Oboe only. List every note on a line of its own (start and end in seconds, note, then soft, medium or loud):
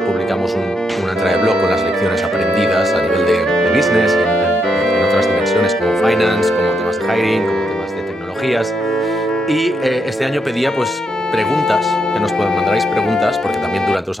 0.00 0.19 D4 medium
0.18 0.39 G4 medium
0.37 0.58 D4 medium
0.57 0.75 G4 medium
0.76 0.97 D4 medium
0.96 1.14 G4 medium
1.15 1.36 E4 medium
1.35 1.56 G4 medium
1.55 1.75 E4 medium
1.73 1.92 G4 medium
1.93 2.13 E4 medium
2.12 2.29 G4 medium
2.30 2.50 C#4 medium
2.49 2.70 E4 medium
2.68 2.88 C#4 medium
2.86 3.06 E4 medium
3.06 3.27 C#4 medium
3.25 3.45 E4 medium
3.46 3.67 D4 loud
3.66 3.87 F4 medium
3.86 4.06 D4 medium
4.04 4.24 F4 medium
4.25 4.45 D4 loud
4.44 4.62 F4 medium
4.62 4.84 D4 loud
4.82 5.04 G4 medium
5.02 5.23 D4 medium
5.22 5.39 G4 medium
5.40 5.63 D4 medium
5.61 5.81 G4 medium
5.81 6.02 D4 medium
6.01 6.24 F4 medium
6.23 6.44 D4 medium
6.43 6.62 F4 medium
6.62 6.84 D4 medium
6.83 7.02 F4 medium
7.03 7.25 E4 medium
7.23 7.46 G4 medium
7.45 7.68 E4 medium
7.66 7.88 G4 medium
7.89 8.13 E4 medium
8.11 8.34 G4 medium
8.34 8.61 C#4 medium
8.59 8.83 E4 medium
8.82 9.06 C#4 medium
9.04 9.26 E4 medium
9.27 9.52 C#4 medium
9.51 9.74 E4 medium
9.72 9.95 C#4 medium
9.94 10.16 E4 medium
10.16 10.41 C#4 medium
10.40 10.62 E4 medium
10.63 11.08 A#4 medium
11.07 12.29 A4 loud
12.28 13.07 G4 loud
13.06 13.45 F4 medium
13.44 13.95 G4 loud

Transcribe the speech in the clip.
publicamos una entrada de blog con las lecciones aprendidas a nivel de, business y en, en, otras dimensiones como finance, como temas de hiring, como temas de tecnologías. Y eh, este año pedía pues preguntas, que nos mandarais preguntas, porque también durante los